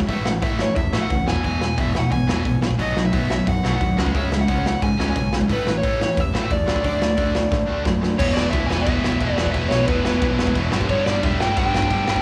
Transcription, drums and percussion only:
0.00 kick
0.09 kick, open hi-hat
0.26 snare
0.42 kick, open hi-hat
0.59 snare
0.76 kick, open hi-hat
0.93 snare
1.10 kick, open hi-hat
1.28 snare
1.36 kick
1.44 kick, open hi-hat
1.61 snare
1.78 kick, open hi-hat
1.95 snare
2.12 kick, open hi-hat
2.29 snare
2.45 kick, open hi-hat
2.62 snare
2.71 kick
2.79 kick, open hi-hat
2.97 snare
3.13 kick, open hi-hat
3.30 snare
3.47 kick, open hi-hat
3.65 snare
3.81 kick, open hi-hat
3.98 snare
4.06 kick
4.15 kick, open hi-hat
4.32 snare
4.48 kick, open hi-hat
4.66 snare
4.82 kick, open hi-hat
5.00 snare
5.16 kick, open hi-hat
5.33 snare
5.41 kick
5.49 kick, open hi-hat
5.67 snare
5.83 kick, open hi-hat
6.01 snare
6.17 kick, open hi-hat
6.35 snare
6.50 kick, open hi-hat
6.68 snare
6.76 kick
6.84 kick, open hi-hat
7.02 snare
7.17 kick, open hi-hat
7.35 snare
7.52 kick, snare
7.85 kick, snare
8.03 snare
8.19 kick, crash
8.37 snare
8.53 kick, crash
8.70 snare
8.87 kick, crash
9.04 snare
9.12 kick
9.21 kick, crash
9.38 snare
9.46 kick
9.54 kick, crash
9.71 snare
9.88 kick, crash
10.05 snare
10.22 kick, crash
10.39 snare
10.47 kick
10.55 kick, crash
10.72 snare
10.81 kick
10.89 kick, crash
11.06 snare
11.23 kick, crash
11.40 snare
11.57 kick, crash
11.75 snare
11.82 kick
11.90 kick, crash
12.08 snare
12.16 kick

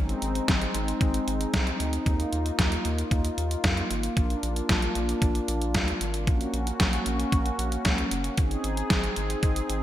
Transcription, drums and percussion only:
0.09 closed hi-hat
0.22 closed hi-hat
0.35 closed hi-hat
0.48 kick, snare, closed hi-hat
0.62 closed hi-hat
0.75 closed hi-hat
0.88 closed hi-hat
1.01 kick, closed hi-hat
1.14 closed hi-hat
1.28 closed hi-hat
1.41 closed hi-hat
1.54 kick, snare, closed hi-hat
1.67 closed hi-hat
1.80 closed hi-hat
1.93 closed hi-hat
2.06 kick, closed hi-hat
2.20 closed hi-hat
2.33 closed hi-hat
2.46 closed hi-hat
2.59 kick, snare, closed hi-hat
2.72 closed hi-hat
2.85 closed hi-hat
2.99 closed hi-hat
3.11 kick, closed hi-hat
3.25 closed hi-hat
3.38 closed hi-hat
3.51 closed hi-hat
3.64 kick, snare, closed hi-hat
3.77 closed hi-hat
3.91 closed hi-hat
4.03 closed hi-hat
4.17 kick, closed hi-hat
4.30 closed hi-hat
4.43 closed hi-hat
4.56 closed hi-hat
4.69 kick, snare, closed hi-hat
4.82 closed hi-hat
4.95 closed hi-hat
5.09 closed hi-hat
5.22 kick, closed hi-hat
5.35 closed hi-hat
5.48 closed hi-hat
5.62 closed hi-hat
5.74 kick, snare, closed hi-hat
5.88 closed hi-hat
6.01 closed hi-hat
6.14 closed hi-hat
6.27 kick, closed hi-hat
6.41 closed hi-hat
6.54 closed hi-hat
6.67 closed hi-hat
6.80 kick, snare, closed hi-hat
6.93 closed hi-hat
7.06 closed hi-hat
7.20 closed hi-hat
7.32 kick, closed hi-hat
7.46 closed hi-hat
7.59 closed hi-hat
7.72 closed hi-hat
7.85 kick, snare, closed hi-hat
7.98 closed hi-hat
8.11 closed hi-hat
8.24 closed hi-hat
8.38 kick, closed hi-hat
8.51 closed hi-hat
8.64 closed hi-hat
8.77 closed hi-hat
8.90 kick, snare, closed hi-hat
9.04 closed hi-hat
9.16 closed hi-hat
9.30 closed hi-hat
9.43 kick, closed hi-hat
9.56 closed hi-hat
9.70 closed hi-hat

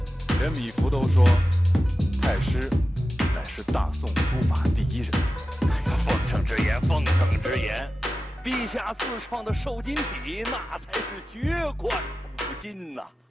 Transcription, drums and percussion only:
0.06 shaker
0.20 closed hi-hat, shaker
0.30 kick, clap, closed hi-hat, shaker
0.44 closed hi-hat, mid tom
0.55 shaker
0.68 closed hi-hat, shaker
0.78 kick, closed hi-hat, shaker
0.92 mid tom
1.03 shaker
1.16 closed hi-hat, shaker
1.26 kick, clap, closed hi-hat, shaker
1.41 closed hi-hat
1.52 shaker
1.65 closed hi-hat, shaker
1.75 kick, closed hi-hat, shaker
1.89 closed hi-hat
2.00 shaker
2.13 closed hi-hat, shaker
2.23 kick, clap, closed hi-hat, shaker
2.37 closed hi-hat, mid tom
2.47 kick, shaker
2.62 closed hi-hat, shaker
2.72 kick, closed hi-hat, shaker
2.96 mid tom, shaker
3.10 closed hi-hat, shaker
3.20 kick, clap, closed hi-hat, shaker
3.34 closed hi-hat
3.45 shaker
3.58 closed hi-hat, shaker
3.68 kick, closed hi-hat, shaker
3.93 shaker
4.07 closed hi-hat, shaker
4.17 kick, clap, closed hi-hat, shaker
4.31 closed hi-hat, mid tom
4.42 shaker
4.55 closed hi-hat, shaker
4.65 kick, closed hi-hat, shaker
4.79 mid tom
4.90 shaker
5.03 closed hi-hat, shaker
5.13 kick, clap, closed hi-hat, shaker
5.27 closed hi-hat
5.38 shaker
5.52 closed hi-hat, shaker
5.62 kick, closed hi-hat, shaker
5.76 closed hi-hat
5.87 shaker
6.00 closed hi-hat, shaker
6.10 kick, clap, closed hi-hat, shaker
6.24 closed hi-hat, mid tom
6.34 kick, shaker
6.48 closed hi-hat, shaker
6.59 kick, clap, closed hi-hat, mid tom, shaker
6.72 closed hi-hat
6.83 mid tom, shaker
6.97 closed hi-hat, shaker
7.07 cross-stick, clap, closed hi-hat, shaker
7.21 cross-stick, closed hi-hat
7.32 shaker
7.45 cross-stick, closed hi-hat, shaker
8.04 clap
8.52 clap
9.01 clap
9.97 clap
10.46 clap
10.94 clap
11.91 clap
12.40 clap

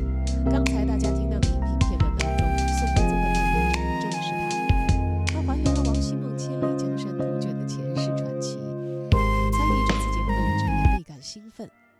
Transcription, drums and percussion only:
0.27 closed hi-hat
0.66 finger snap, closed hi-hat
1.04 closed hi-hat
1.43 kick, closed hi-hat
1.81 kick, closed hi-hat
2.00 kick
2.20 finger snap, closed hi-hat
2.39 kick
2.58 closed hi-hat
2.68 closed hi-hat
2.77 closed hi-hat
2.87 closed hi-hat
2.96 kick, closed hi-hat
3.35 closed hi-hat
3.74 finger snap, closed hi-hat
4.12 closed hi-hat
4.51 closed hi-hat
4.69 kick
4.89 kick, closed hi-hat
5.27 finger snap, closed hi-hat
5.66 closed hi-hat
5.75 closed hi-hat
5.85 closed hi-hat
5.94 closed hi-hat
9.12 kick
9.89 snare
10.85 kick

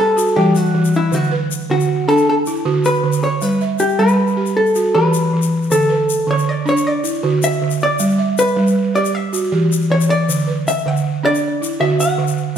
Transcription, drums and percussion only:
0.18 shaker
0.27 shaker
0.55 shaker
0.85 shaker
0.93 shaker
1.13 shaker
1.23 shaker
1.51 shaker
1.61 shaker
1.81 shaker
2.09 shaker
2.18 shaker
2.46 shaker
2.56 shaker
2.85 shaker
2.94 shaker
3.13 shaker
3.22 shaker
3.41 shaker
3.51 shaker
3.61 shaker
3.79 shaker
3.89 shaker
3.99 shaker
4.08 shaker
4.27 shaker
4.46 shaker
4.66 shaker
4.75 shaker
5.14 shaker
5.42 shaker
5.63 shaker
5.71 shaker
5.81 shaker
6.09 shaker
6.20 shaker
6.38 shaker
6.67 shaker
6.77 shaker
7.05 shaker
7.14 shaker
7.43 shaker
7.52 shaker
7.70 shaker
7.80 shaker
7.99 shaker
8.10 shaker
8.38 shaker
8.47 shaker
8.67 shaker
8.95 shaker
9.05 shaker
9.34 shaker
9.44 shaker
9.72 shaker
9.82 shaker
10.01 shaker
10.11 shaker
10.29 shaker
10.39 shaker
10.68 shaker
10.78 shaker
10.97 shaker
11.26 shaker
11.35 shaker
11.63 shaker
11.72 shaker
12.00 shaker
12.27 shaker
12.38 shaker

